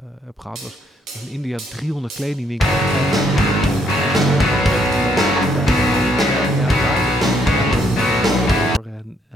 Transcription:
0.55 closed hi-hat
1.07 closed hi-hat
1.58 closed hi-hat
2.10 closed hi-hat
2.60 picked electric bass F#1, distorted electric guitar F#2 C#3 F#3, kick, open hi-hat
2.87 open hi-hat
3.12 picked electric bass F#1, distorted electric guitar F#2 C#3, snare, open hi-hat
3.36 picked electric bass G#1, distorted electric guitar G#2 D#3 G#3, kick, open hi-hat
3.63 picked electric bass F#1, distorted electric guitar F#2 C#3, kick, open hi-hat
3.88 picked electric bass F#1, distorted electric guitar F#2 C#3 F#3, open hi-hat
4.14 picked electric bass F#1, distorted electric guitar F#2 C#3, snare, open hi-hat
4.40 picked electric bass B1, distorted electric guitar B2 F#3 B3, kick, open hi-hat
4.66 kick, open hi-hat
4.92 open hi-hat
5.16 picked electric bass F#1, distorted electric guitar F#2 C#3 F#3, snare, open hi-hat
5.41 picked electric bass F#1, distorted electric guitar F#2 C#3, open hi-hat
5.66 picked electric bass B1, distorted electric guitar B2 F#3 B3, kick, open hi-hat
5.94 open hi-hat
6.18 picked electric bass C#2, distorted electric guitar C#3 G#3 C#4, snare, open hi-hat
6.44 picked electric bass F#1, distorted electric guitar F#2 C#3, open hi-hat
6.68 picked electric bass B1, distorted electric guitar B2 F#3 B3, kick, open hi-hat
6.96 open hi-hat
7.20 picked electric bass B1, distorted electric guitar B2 F#3, snare, open hi-hat
7.46 picked electric bass C#2, distorted electric guitar C#3 G#3 C#4, kick, open hi-hat
7.71 picked electric bass B1, distorted electric guitar B2 F#3, kick, open hi-hat
7.96 picked electric bass B1, distorted electric guitar B2 F#3 B3, open hi-hat
8.22 picked electric bass B1, distorted electric guitar B2 F#3, snare, open hi-hat
8.47 picked electric bass E2, distorted electric guitar E3 B3 E4, kick, open hi-hat

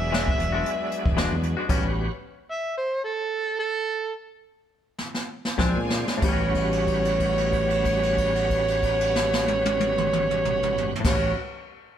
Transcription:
Already playing: fingered electric bass E1, tonewheel organ F#3 G#3 B3 D4, string section G#4 D5 E5, harmonica E5
0.12 clean electric guitar E3 G#3 D4 F#4, snare, closed hi-hat
0.28 kick
0.39 fingered electric bass E1, closed hi-hat
0.52 clean electric guitar G#3 D4 F#4
0.66 closed hi-hat
0.91 closed hi-hat
1.05 fingered electric bass E1, kick
1.17 clean electric guitar E3 G#3 D4 F#4, snare, closed hi-hat
1.32 fingered electric bass E2
1.43 closed hi-hat
1.57 clean electric guitar G#3 D4 F#4
1.68 fingered electric bass A1, clean electric guitar A2 G3 C#4 F#4, tonewheel organ G3 B3 C#4 F#4, string section B4 C#5, kick, closed hi-hat, crash
1.84 fingered electric bass A1
2.51 harmonica E5
2.78 harmonica C5
3.04 harmonica A4
3.59 harmonica A4
4.98 snare
5.14 snare
5.45 snare
5.58 fingered electric bass A#1, clean electric guitar A#2 G#3 C4 D4, tonewheel organ G#3 C4 D4 F4, string section C5 D5 G#5, kick, snare
5.76 fingered electric bass A#2
5.90 snare
6.08 snare
6.18 clean electric guitar A2
6.22 fingered electric bass A1, tonewheel organ G3 B3 C#4 F#4, clean electric guitar G3, string section B4 C#5 F#5, harmonica C#5, kick, crash
6.29 clean electric guitar C#4
6.33 clean electric guitar F#4
6.55 kick, crash
6.72 crash
6.87 kick, crash
7.05 crash
7.20 kick, crash
7.38 crash
7.53 kick, crash
7.70 crash
7.85 kick, crash
8.03 crash
8.18 kick, crash
8.36 crash
8.50 kick, crash
8.68 crash
8.83 kick, crash
9.00 crash
9.16 snare
9.33 snare
9.48 high tom
9.65 high tom
9.80 high tom
9.98 mid tom
10.13 mid tom
10.31 mid tom
10.45 mid tom
10.63 mid tom
10.78 floor tom
10.96 floor tom
11.00 clean electric guitar A2, string section G4 C#5, crash
11.04 fingered electric bass A1, tonewheel organ G3 B3 C#4 F#4, clean electric guitar G3, string section B4 F#5, harmonica C#5, kick, snare
11.11 clean electric guitar C#4
11.15 clean electric guitar F#4

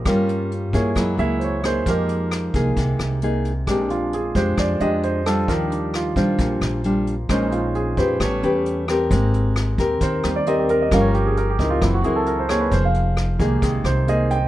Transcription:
Already playing: grand piano G4
0.05 upright bass G2, nylon-string guitar G3 C#4 F4 A#4, grand piano A#3 C#4 F4, kick, cross-stick, closed hi-hat
0.29 closed hi-hat
0.51 closed hi-hat
0.73 upright bass G2, nylon-string guitar A#3 E4 G#4, grand piano C#5, kick, closed hi-hat
0.95 upright bass F#2, nylon-string guitar F#3, grand piano G#3 A#3 E4, kick, cross-stick, closed hi-hat
1.18 upright bass C#2, nylon-string guitar A#3 E4 G#4, grand piano E5, closed hi-hat
1.39 grand piano C5, closed hi-hat
1.44 grand piano C#5
1.64 nylon-string guitar A#3 D#4 G#4, grand piano C5, cross-stick, closed hi-hat
1.86 upright bass F2, nylon-string guitar F3, grand piano G#3 A#3 D#4 G4, kick, closed hi-hat
1.90 grand piano A#4
2.09 closed hi-hat
2.31 cross-stick, closed hi-hat
2.54 upright bass C2, nylon-string guitar A#3 D#4 G#4, kick, closed hi-hat
2.77 upright bass C2, nylon-string guitar C3, kick, closed hi-hat
2.99 upright bass C2, cross-stick, closed hi-hat
3.22 nylon-string guitar A#3 D#4 G#4, closed hi-hat
3.45 closed hi-hat
3.67 upright bass A#1, nylon-string guitar A#2 G#3 D4 G4, grand piano G#3 C4 D4, kick, cross-stick, closed hi-hat
3.90 grand piano F4, closed hi-hat
4.13 grand piano G#4, closed hi-hat
4.35 upright bass F2, nylon-string guitar G#3 D4 G4, grand piano C5, kick, closed hi-hat
4.58 upright bass F2, nylon-string guitar F3, grand piano D5, kick, cross-stick, closed hi-hat
4.80 upright bass F2, nylon-string guitar G#3 D4 G4, grand piano D#5, closed hi-hat
5.03 grand piano C5, closed hi-hat
5.26 nylon-string guitar G3 D4 F4, grand piano A4, cross-stick, closed hi-hat
5.47 upright bass D#2, nylon-string guitar D#3, grand piano F3 G3 D4 A#4, kick, closed hi-hat
5.71 grand piano D4, closed hi-hat
5.94 grand piano F4, cross-stick, closed hi-hat
6.16 upright bass A#1, nylon-string guitar G3 D4 F4, grand piano C5, kick, closed hi-hat
6.39 upright bass A#1, nylon-string guitar A#2, kick, closed hi-hat
6.61 upright bass A#1, cross-stick, closed hi-hat
6.84 nylon-string guitar G3 D4 F4, closed hi-hat
7.07 closed hi-hat
7.29 upright bass A#1, nylon-string guitar A#2 G#3 C#4 D#4, grand piano G#3 C#4 D#4 C5, kick, cross-stick, closed hi-hat
7.52 grand piano F4, closed hi-hat
7.75 grand piano G#4, closed hi-hat
7.97 upright bass F2, nylon-string guitar C#4 G4 B4, grand piano C5, kick, closed hi-hat
8.20 upright bass A1, grand piano G3 B3 C#4 C#5, nylon-string guitar A3, kick, cross-stick, closed hi-hat
8.43 upright bass E2, nylon-string guitar C#4 G4 B4, closed hi-hat
8.66 closed hi-hat
8.88 nylon-string guitar C4 G4 A#4, cross-stick, closed hi-hat
9.11 upright bass G#1, nylon-string guitar G#3, grand piano A#3 C4, kick, closed hi-hat
9.34 closed hi-hat
9.56 cross-stick, closed hi-hat
9.78 upright bass D#2, nylon-string guitar C4 G4 A#4, kick, closed hi-hat
10.01 upright bass D#2, nylon-string guitar D#3, grand piano C5, kick, closed hi-hat
10.24 upright bass D#2, grand piano G3 A#3 C4, cross-stick, closed hi-hat
10.36 grand piano D5
10.46 nylon-string guitar C4 G4 A#4, grand piano D#5, closed hi-hat
10.59 grand piano G4
10.69 grand piano A#4, closed hi-hat
10.82 grand piano D#5
10.91 upright bass G1, grand piano F3 A#3 C#4 F5, nylon-string guitar G3 C#4 F4 A#4, kick, cross-stick, closed hi-hat
11.01 grand piano C#5
11.08 grand piano A#4
11.14 grand piano G4, closed hi-hat
11.27 grand piano G#4
11.37 grand piano A#4, closed hi-hat
11.50 grand piano G4
11.59 upright bass C#2, nylon-string guitar C4 E4 A#4, grand piano D#4, kick, closed hi-hat
11.70 grand piano F4
11.80 upright bass F#1, grand piano E3 A#3 C4 E4, nylon-string guitar F#3, kick, cross-stick, closed hi-hat
11.94 grand piano F#4
12.04 upright bass C#2, nylon-string guitar C4 E4 A#4, grand piano G#4, closed hi-hat
12.16 grand piano A4
12.26 grand piano A#4, closed hi-hat
12.40 grand piano C5
12.49 nylon-string guitar A#3 D#4 G#4, grand piano C#5, cross-stick, closed hi-hat
12.61 grand piano B4
12.71 upright bass F1, nylon-string guitar F3, grand piano C5, kick, closed hi-hat
12.85 grand piano F5
12.94 closed hi-hat
13.17 cross-stick, closed hi-hat
13.39 upright bass C2, grand piano D#3 G#3 A#3 G4, nylon-string guitar A#3 D#4 G#4, kick, closed hi-hat
13.62 upright bass C2, nylon-string guitar C3, grand piano G#4, kick, closed hi-hat
13.84 upright bass C2, grand piano C5, cross-stick, closed hi-hat
14.08 nylon-string guitar A#3 D#4 G#4, grand piano D#5, closed hi-hat
14.30 grand piano G5, closed hi-hat

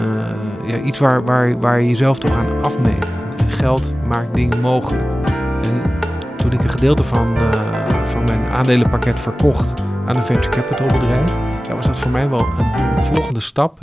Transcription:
Already playing: grand piano A2 A3 E4 G4 C5, analog synth pad C3 G3 A3 E4
2.23 fingered electric bass D2, grand piano D3 A3, analog synth pad F3 C4 D4, kick, closed hi-hat
2.28 grand piano E4 F4 C5
2.64 closed hi-hat
2.85 fingered electric bass F2, kick
3.02 cross-stick, closed hi-hat
3.39 fingered electric bass A2, kick, closed hi-hat
3.60 fingered electric bass D3, kick
3.77 fingered electric bass D2, closed hi-hat
4.14 closed hi-hat
4.35 fingered electric bass E2, kick
4.52 cross-stick, closed hi-hat
4.88 fingered electric bass B1, grand piano D3 A3 E4 F4 G4, closed hi-hat
5.24 fingered electric bass C2, grand piano C3 G3 D4, analog synth pad G3 A#3 E4, kick, closed hi-hat
5.30 grand piano E4 A#4
5.64 closed hi-hat
5.85 fingered electric bass E2, kick
6.03 cross-stick, closed hi-hat
6.39 fingered electric bass G2, kick, closed hi-hat
6.60 fingered electric bass C3, kick
6.78 fingered electric bass C2, closed hi-hat
6.97 kick
7.14 grand piano A4 C5, kick, closed hi-hat
7.35 fingered electric bass D2, grand piano A#4 D5
7.53 cross-stick, closed hi-hat
7.73 grand piano C5 E5
7.86 fingered electric bass B1, grand piano B2 G3 D4, analog synth pad D3 F4, kick, closed hi-hat
7.90 analog synth pad B3, grand piano F4 A4
8.28 closed hi-hat
8.64 closed hi-hat
8.85 fingered electric bass B1, kick
9.02 cross-stick, closed hi-hat
9.39 fingered electric bass D2, kick, closed hi-hat
9.60 fingered electric bass B2, kick
9.78 fingered electric bass G2, closed hi-hat
10.14 grand piano F4 A4, closed hi-hat
10.35 fingered electric bass G1, grand piano G4 B4, kick
10.53 grand piano B4 D5, cross-stick, closed hi-hat
10.73 grand piano D5 F5
10.86 fingered electric bass A1, grand piano A2 G3, analog synth pad C3 G3 A3 E4, kick, closed hi-hat
10.90 grand piano C4 E4 A4
11.28 closed hi-hat
11.65 closed hi-hat
11.85 fingered electric bass C2, kick
12.02 cross-stick, closed hi-hat
12.39 fingered electric bass E2, grand piano C6, kick, closed hi-hat
12.60 fingered electric bass A2, grand piano A5, kick
12.73 fingered electric bass C2, grand piano C3 G3 D4 G5, analog synth pad E3 A#3 D4
12.78 grand piano E3 A#4, closed hi-hat
12.97 grand piano F5, kick
13.14 clean electric guitar A#4, grand piano E5, kick, closed hi-hat
13.25 closed hi-hat

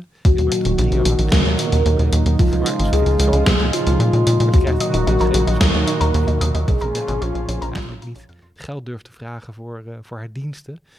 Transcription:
0.24 analog synth bass D#2, analog synth pad A#2 D#3 F#3 D#4 F#4, soft synth lead F#4, kick, closed hi-hat
0.38 analog synth bass D#2, closed hi-hat
0.52 closed hi-hat
0.65 analog synth bass D#1, closed hi-hat
0.79 analog synth bass A#1, closed hi-hat
0.92 analog synth bass A#1, closed hi-hat
1.05 analog synth bass A#1, closed hi-hat
1.19 analog synth bass A#1, closed hi-hat
1.32 analog synth bass D#2, soft synth lead A#4, kick, snare, closed hi-hat
1.45 analog synth bass D#2, closed hi-hat
1.59 closed hi-hat
1.72 analog synth bass D#2, closed hi-hat
1.86 analog synth bass D#2, closed hi-hat
1.99 analog synth bass D#2, closed hi-hat
2.12 analog synth bass D#2, closed hi-hat
2.26 analog synth bass D#2, closed hi-hat
2.39 analog synth bass C#2, analog synth pad C#3 F3 G#3 F4, soft synth lead F4, kick, closed hi-hat
2.53 analog synth bass C#2, closed hi-hat
2.66 closed hi-hat
2.79 analog synth bass G#1, closed hi-hat
2.93 analog synth bass C#2, soft synth lead G#4, closed hi-hat
3.06 analog synth bass C#2, closed hi-hat
3.19 analog synth bass C#2, closed hi-hat
3.33 analog synth bass C#2, closed hi-hat
3.46 analog synth bass C#2, kick, snare, closed hi-hat
3.60 analog synth bass C#2, closed hi-hat
3.73 soft synth lead F4, closed hi-hat
3.87 analog synth bass C#2, closed hi-hat
4.00 analog synth bass A#2, closed hi-hat
4.13 analog synth bass A#2, closed hi-hat
4.27 analog synth bass A#2, closed hi-hat
4.40 analog synth bass A#2, closed hi-hat
4.54 analog synth bass D#2, analog synth pad A#2 D#3 F#3 D#4 F#4, soft synth lead F#4, kick, closed hi-hat
4.67 analog synth bass D#2, synth arpeggio sound D#4, closed hi-hat
4.80 synth arpeggio sound D#5, closed hi-hat
4.94 analog synth bass D#1, synth arpeggio sound D#4, closed hi-hat
5.07 analog synth bass A#1, synth arpeggio sound D#4, closed hi-hat
5.21 analog synth bass A#1, synth arpeggio sound A#4, closed hi-hat
5.34 analog synth bass A#1, closed hi-hat
5.47 analog synth bass A#1, synth arpeggio sound D#4, closed hi-hat
5.61 analog synth bass D#2, soft synth lead A#4, synth arpeggio sound D#5, kick, snare, closed hi-hat
5.74 analog synth bass D#2, synth arpeggio sound D#4, closed hi-hat
5.87 synth arpeggio sound D#4, closed hi-hat
6.01 analog synth bass D#2, synth arpeggio sound A#4, closed hi-hat
6.14 analog synth bass D#2, closed hi-hat
6.27 analog synth bass D#2, synth arpeggio sound D#4, closed hi-hat
6.41 analog synth bass D#2, synth arpeggio sound D#5, closed hi-hat
6.54 analog synth bass D#2, synth arpeggio sound D#4, closed hi-hat
6.68 analog synth bass A#1, analog synth pad C#3 F3 C#4 F4, synth arpeggio sound C#4, soft synth lead G#4, kick, closed hi-hat
6.81 analog synth bass A#1, synth arpeggio sound A#4, closed hi-hat
6.95 closed hi-hat
7.08 analog synth bass G#1, synth arpeggio sound C#4, closed hi-hat
7.22 analog synth bass A#1, soft synth lead F4, synth arpeggio sound C#5, closed hi-hat
7.35 analog synth bass A#1, synth arpeggio sound C#4, closed hi-hat
7.48 analog synth bass A#1, synth arpeggio sound C#4, closed hi-hat
7.62 analog synth bass A#1, synth arpeggio sound A#4, closed hi-hat
7.75 analog synth bass A#1, kick, snare, closed hi-hat
7.88 analog synth bass A#1, synth arpeggio sound C#4, closed hi-hat
8.02 soft synth lead F4, synth arpeggio sound A#4, closed hi-hat
8.16 analog synth bass A#1, synth arpeggio sound C#4, closed hi-hat
8.29 analog synth bass F2, synth arpeggio sound F5, closed hi-hat
8.42 analog synth bass F2, synth arpeggio sound C6, closed hi-hat
8.56 analog synth bass F2, closed hi-hat
8.69 analog synth bass F2, synth arpeggio sound C#5, closed hi-hat

